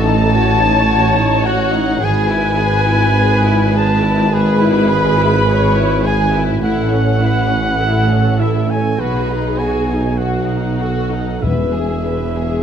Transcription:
0.00 1.99 A1 medium
0.00 1.99 A2 medium
0.00 0.32 A4 medium
0.00 1.46 A5 loud
0.00 1.48 A5 loud
0.04 0.33 D#4 medium
0.32 0.61 F#4 medium
0.32 2.03 C#5 medium
0.61 0.89 D#4 medium
0.89 1.15 F#4 medium
1.17 1.46 D#4 medium
1.44 1.75 F#4 medium
1.44 2.01 F#5 medium
1.44 2.06 F#5 medium
1.74 2.03 D#4 medium
2.02 6.59 G#1 medium
2.02 6.65 G#1 medium
2.02 6.59 G#2 medium
2.02 2.29 G#4 medium
2.02 4.33 B4 medium
2.02 3.76 G#5 medium
2.02 3.77 G#5 loud
2.30 2.60 E4 medium
2.60 2.89 G#4 medium
2.88 3.18 E4 medium
3.18 3.45 G#4 medium
3.46 3.75 E4 medium
3.74 4.03 G#4 medium
3.74 4.33 A5 medium
3.74 4.35 A5 loud
4.03 4.32 E4 medium
4.32 4.59 G#4 medium
4.32 5.48 G#4 medium
4.32 6.07 B4 loud
4.32 6.06 B5 loud
4.61 4.90 E4 medium
4.90 5.19 G#4 medium
5.19 5.48 E4 medium
5.48 5.75 G#4 medium
5.48 6.06 C#5 medium
5.76 6.05 E4 medium
6.06 6.35 G#4 medium
6.06 6.63 B4 medium
6.06 6.43 G#5 medium
6.06 6.63 G#5 medium
6.35 6.62 E4 soft
6.63 8.99 A1 medium
6.63 9.01 A1 medium
6.63 8.99 A2 medium
6.63 6.90 E4 medium
6.63 7.21 A4 medium
6.63 8.37 F#5 medium
6.63 8.42 F#5 loud
6.92 7.22 C#4 soft
7.22 7.51 E4 soft
7.22 7.81 B4 medium
7.50 7.80 C#4 soft
7.80 8.08 E4 soft
7.80 8.99 A4 medium
8.10 8.40 C#4 soft
8.40 8.69 E4 soft
8.40 8.72 E5 medium
8.40 8.70 E5 medium
8.69 8.99 C#4 soft
8.69 9.02 G#5 medium
8.69 9.00 G#5 medium
8.98 11.43 B1 medium
8.98 11.44 B1 medium
8.98 11.43 B2 soft
8.98 9.27 F#4 soft
8.98 10.19 G#4 medium
8.98 9.60 B4 medium
8.98 9.59 B5 medium
9.30 9.59 D#4 soft
9.59 9.89 F#4 soft
9.59 10.19 G#5 medium
9.59 10.20 G#5 medium
9.90 10.20 D#4 soft
10.18 10.78 F#4 soft
10.18 10.48 F#4 soft
10.18 11.44 F#5 medium
10.18 11.41 F#5 soft
10.50 10.80 D#4 soft
10.79 11.12 F#4 soft
10.79 11.42 A4 soft
11.12 11.43 D#4 soft
11.42 12.63 E1 soft
11.42 12.63 E2 soft
11.42 12.63 E2 medium
11.42 12.63 G#4 soft
11.42 11.73 B4 soft
11.42 12.63 E5 medium
11.42 12.63 E5 soft
11.74 12.06 G#4 soft
12.06 12.38 B4 soft
12.38 12.63 G#4 soft

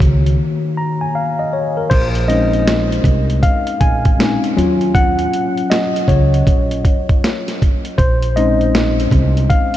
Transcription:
0.00 0.35 C#2 medium
0.00 1.92 D#3 medium
0.00 1.93 A#3 medium
0.00 1.92 F#4 medium
0.00 1.53 C#5 medium
0.00 0.78 A#5 medium
0.00 kick medium
0.00 closed hi-hat medium
0.26 closed hi-hat soft
0.78 1.00 A#5 medium
1.01 1.14 G#5 medium
1.15 1.38 F5 medium
1.39 1.52 D#5 medium
1.53 1.76 C#5 medium
1.77 2.13 A#4 medium
1.90 3.01 A#1 loud
1.90 2.07 C5 loud
1.90 kick loud
1.90 closed hi-hat medium
1.90 crash medium
2.15 closed hi-hat medium
2.28 4.18 G#3 medium
2.28 4.18 C4 soft
2.28 4.18 C#4 medium
2.28 4.18 D#4 medium
2.28 3.46 D#5 medium
2.28 closed hi-hat medium
2.53 closed hi-hat soft
2.68 snare loud
2.68 closed hi-hat medium
2.92 closed hi-hat medium
3.04 3.38 C2 medium
3.04 kick medium
3.04 closed hi-hat medium
3.30 closed hi-hat soft
3.43 3.82 F5 loud
3.43 kick medium
3.43 closed hi-hat medium
3.67 closed hi-hat medium
3.81 4.36 A#1 medium
3.81 4.91 G#5 loud
3.81 kick medium
3.81 closed hi-hat medium
4.05 kick medium
4.05 closed hi-hat soft
4.19 4.53 G#3 soft
4.19 4.53 C4 soft
4.19 4.53 C#4 soft
4.19 4.53 D#4 medium
4.19 snare loud
4.19 closed hi-hat medium
4.44 closed hi-hat soft
4.56 5.25 D#2 medium
4.56 5.11 F#3 medium
4.56 5.11 C#4 medium
4.56 5.11 F4 medium
4.56 closed hi-hat medium
4.81 closed hi-hat soft
4.95 5.66 F#5 loud
4.95 kick loud
4.95 closed hi-hat medium
5.19 closed hi-hat medium
5.33 closed hi-hat medium
5.57 closed hi-hat soft
5.70 5.87 D#5 medium
5.70 snare loud
5.70 closed hi-hat medium
5.96 closed hi-hat medium
6.08 6.42 C#2 medium
6.08 7.18 C#5 medium
6.08 kick medium
6.08 closed hi-hat medium
6.34 closed hi-hat medium
6.47 6.81 A#1 medium
6.47 kick medium
6.47 closed hi-hat medium
6.71 closed hi-hat medium
6.85 kick medium
6.85 closed hi-hat medium
7.09 kick medium
7.09 closed hi-hat soft
7.24 snare medium
7.24 closed hi-hat medium
7.48 snare soft
7.48 closed hi-hat medium
7.62 kick loud
7.62 closed hi-hat medium
7.85 closed hi-hat soft
7.98 9.08 A#1 loud
7.98 8.33 C5 loud
7.98 kick loud
7.98 closed hi-hat medium
8.22 closed hi-hat medium
8.36 8.91 G#3 medium
8.36 8.91 C4 medium
8.36 8.91 C#4 medium
8.36 8.91 D#4 medium
8.36 9.46 D#5 medium
8.36 closed hi-hat medium
8.61 closed hi-hat soft
8.75 snare loud
8.75 closed hi-hat medium
9.00 closed hi-hat medium
9.11 9.46 C2 loud
9.11 kick medium
9.11 closed hi-hat medium
9.37 closed hi-hat soft
9.50 9.67 F5 loud
9.50 kick medium
9.50 closed hi-hat medium

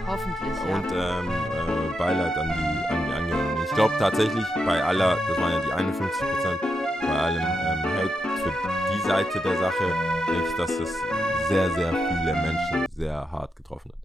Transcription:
0.00 0.32 A2 soft
0.04 1.06 A4 medium
0.41 0.65 A3 soft
0.41 0.65 C4 soft
0.41 0.65 E4 soft
0.41 0.65 A4 soft
0.83 1.07 A3 medium
0.83 1.07 C4 soft
0.83 1.08 E4 soft
0.83 1.08 A4 medium
1.07 1.27 B4 medium
1.27 1.59 A2 medium
1.27 1.47 C#5 medium
1.49 1.66 C#5 medium
1.67 1.91 A3 medium
1.67 1.91 C#4 soft
1.67 1.91 E4 soft
1.67 1.91 A4 soft
1.67 1.91 C#5 medium
1.90 2.08 E5 medium
2.07 2.31 A3 soft
2.07 2.31 C#4 soft
2.07 2.32 E4 soft
2.07 2.32 A4 medium
2.07 2.50 F#5 medium
2.49 2.81 F2 medium
2.49 2.92 F5 medium
2.89 3.13 A3 medium
2.89 3.13 C4 soft
2.89 3.13 F4 soft
2.89 3.13 A4 medium
2.89 3.32 D5 medium
3.31 3.54 A3 medium
3.31 3.54 C4 soft
3.31 3.54 F4 soft
3.31 3.54 A4 medium
3.31 3.53 C5 medium
3.54 3.73 C5 medium
3.71 4.03 D3 medium
3.71 4.14 D5 medium
4.12 4.35 A3 medium
4.12 4.36 D4 medium
4.12 4.35 F#4 soft
4.12 4.36 A4 medium
4.12 4.37 D5 medium
4.37 4.56 F#5 medium
4.56 4.78 A3 medium
4.56 4.77 D4 medium
4.56 4.78 F#4 medium
4.56 4.77 A4 medium
4.56 4.78 E5 medium
4.77 4.96 D5 medium
4.95 5.27 A2 medium
4.95 5.74 C#5 medium
5.37 5.59 A3 medium
5.37 5.59 C#4 medium
5.37 5.59 E4 medium
5.37 5.60 A4 medium
5.78 6.01 A3 medium
5.78 6.01 C#4 medium
5.78 6.01 E4 medium
5.78 6.01 A4 medium
6.00 6.20 B4 medium
6.20 6.52 C#3 medium
6.20 6.60 C#5 medium
6.62 6.84 B3 medium
6.62 6.84 C#4 soft
6.62 6.84 F4 medium
6.62 6.84 G#4 medium
6.62 6.84 C#5 medium
6.83 7.00 F5 medium
7.00 7.25 B3 medium
7.00 7.24 C#4 medium
7.00 7.24 F4 medium
7.00 7.24 G#4 medium
7.00 7.43 G#5 medium
7.40 7.74 F#2 medium
7.40 7.83 F#5 medium
7.84 8.06 A3 medium
7.84 8.06 C#4 medium
7.84 8.06 F#4 medium
7.84 8.06 A4 medium
7.84 8.26 D5 medium
8.24 8.47 A3 medium
8.24 8.47 C#4 soft
8.24 8.47 F#4 medium
8.24 8.47 A4 medium
8.24 8.49 C#5 medium
8.47 8.66 B4 medium
8.64 8.95 F#2 medium
8.64 9.03 C#5 medium
9.04 9.27 B3 medium
9.04 9.27 D#4 medium
9.04 9.27 F#4 medium
9.04 9.28 A4 medium
9.04 9.28 C#5 medium
9.29 9.47 D#5 medium
9.45 9.68 B3 medium
9.45 9.68 D#4 medium
9.45 9.68 F#4 medium
9.45 9.68 A4 medium
9.45 9.69 C#5 medium
9.68 10.65 B4 medium
9.86 10.18 E2 medium
10.28 10.50 B3 medium
10.28 10.50 E4 medium
10.28 10.50 G#4 medium
10.28 10.50 B4 medium
10.68 10.91 B3 medium
10.68 10.91 E4 medium
10.68 10.91 G#4 medium
10.68 10.91 B4 medium
10.84 10.91 C#5 soft
10.92 11.11 B4 medium
11.10 11.41 A2 medium
11.10 11.52 C#5 medium
11.50 11.73 C#4 medium
11.50 11.73 E4 soft
11.50 11.73 A4 soft
11.50 11.73 B4 medium
11.50 11.75 C#5 medium
11.74 11.93 E5 medium
11.92 12.14 C#4 medium
11.92 12.14 E4 soft
11.92 12.14 A4 medium
11.92 12.14 B4 medium
11.92 12.30 F#5 medium
12.33 12.64 F2 medium
12.33 12.74 F5 medium
12.72 12.86 C4 medium
12.72 12.86 F4 medium
12.72 12.86 G4 medium
12.72 12.86 A4 medium
12.72 12.86 D5 medium

